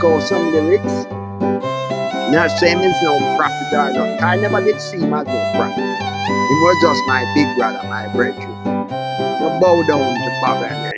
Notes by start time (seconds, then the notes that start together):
Already playing: G2 D5
0.07 G3 B3 D4 G4
0.30 G3 B3 D4 G4
0.54 G2
0.84 G3 B3 D4 G4
1.10 G2
1.40 G3 B3 D4 G4
1.62 C3 C5
1.89 G3 C4 E4 G4 E5
2.11 G3 C4 E4 G4 F#5
2.33 G2 E5
2.58 A5
2.63 G3 C4 E4 G4 G5
2.90 C3
3.18 G3 C4 E4 G4
3.43 D3 F#5
3.72 F#3 A3 D4 F#4
3.94 F#3 A3 D4 F#4 E5
4.18 A2 D5
4.49 F#3 A3 D4 F#4
4.73 D3
5.00 F#3 A3 D4 F#4
5.25 G2 E5
5.53 G3 B3 D4 G4 G5
5.76 G3 B3 D4 G4 A5
5.99 G2 G5
6.07 F#5
6.13 G5
6.28 G3 B3 D4 G4 B5
6.51 G2
6.80 G3 B3 D4 G4
7.07 G2 A5
7.36 G3 B3 D4 G4
7.58 G3 B3 D4 G4 G5
7.80 G2 F#5
8.13 G3 B3 D4 G4
8.37 G2
8.65 G3 B3 D4 G4
8.90 C3 G5
9.18 G3 C4 E4 G4
9.39 G3 C4 E4 G4
9.63 G2 A5
9.93 G3 C4 E4 G4 G5
10.16 C3 A5
10.46 G3 C4 E4 G4 G5
10.69 D3 F#5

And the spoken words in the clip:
out some lyrics. Not saying it's no prophet or not. I never did see him as no prophet. He was just my big brother, my brethren. Now bow down to Bob and uh,